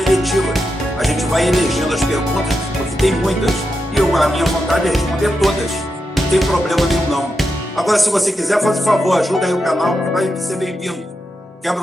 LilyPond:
<<
  \new Staff \with { instrumentName = "Grand piano" } { \time 4/4 \key a \mixolydian \tempo 4 = 123 <cis' a' fis''>8 <cis' a' fis''>8 <cis' a' fis''>8 <cis' a' cis''>8 <cis' a' fis''>8 <cis' a' b'>8 <cis' a' cis''>8 <cis' a' cis''>8 | <cis' a' fis''>8 <cis' a' fis''>8 <cis' a' fis''>8 <cis' a' e''>8 <cis' a' b'>8 <cis' a' b'>8 <cis' a' fis''>8 <cis' a' fis''>8 | <d' fis' e''>8 <d' fis' e''>8 <d' fis' e''>8 <d' fis' e''>8 <d' fis' e''>8 <d' fis' d''>8 <d' fis' e''>8 <d' fis' e''>8 | r8 <d' fis' e''>8 <d' fis' e''>8 r16 <d' fis' e''>16 <d' fis' e''>8 r8 <d' fis'>8 r8 |
r4 <e' b'>8 <e' cis''>8 <a' e''>4 <a' fis''>8 <g' e''>8 | <e' cis''>8 <e' cis''>4. r2 | }
  \new Staff \with { instrumentName = "Grand piano" } { \clef bass \time 4/4 \key a \mixolydian a,4. r2 r8 | a,4. r2 r8 | d4. r2 r8 | r1 |
r4. <cis fis b>2~ <cis fis b>8 | <cis fis b>4. r2 r8 | }
  \new Staff \with { instrumentName = "Clean electric guitar" } { \time 4/4 \key a \mixolydian cis'8 r16 e'8 r16 cis'16 r8 b16 r16 a8 r8. | cis'8 r16 e'8 r16 cis'16 r8 b16 r16 a8 r8. | d'8 r16 e'8 r16 d'16 r8 b16 r16 a8 r8. | r1 |
r1 | r1 | }
  \new Staff \with { instrumentName = "String section" } { \time 4/4 \key a \mixolydian << { fis'1~ | fis'1 | e'1 | fis'1 |
r1 | r1 | } \\ { <cis a>1~ | <cis a>1 | <d fis>1~ | <d fis>1 |
r1 | r1 | } >> }
  \new Staff \with { instrumentName = "Fingered electric bass" } { \clef bass \time 4/4 \key a \mixolydian a,,2 a,,2 | a,,2 a,,2 | d,2 d,2 | r8 d,8 d,8 r16 d,16 d,8 r8 d,8 r8 |
r1 | r1 | }
  \new DrumStaff \with { instrumentName = "Drums" } \drummode { \time 4/4 <hh bd>8 hh8 <hh bd sn>16 hh16 <hh tomfh>8 <hh bd>8 hh8 <hh bd sn>16 tomfh16 hh8 | <hh bd>8 hh8 <hh bd sn>8 <hh tomfh>8 <hh bd>8 hh8 <hh bd sn>16 hh16 hh8 | <hh bd>8 hh8 <hh bd sn>8 <hh tomfh>8 <hh bd>8 hh8 <hh bd sn>8 hh8 | r8 <cymc bd sn>8 <bd sn>8. <bd sn>16 <bd sn>4 <cymc bd sn>4 |
r4 r4 r4 r4 | r4 r4 r4 r4 | }
>>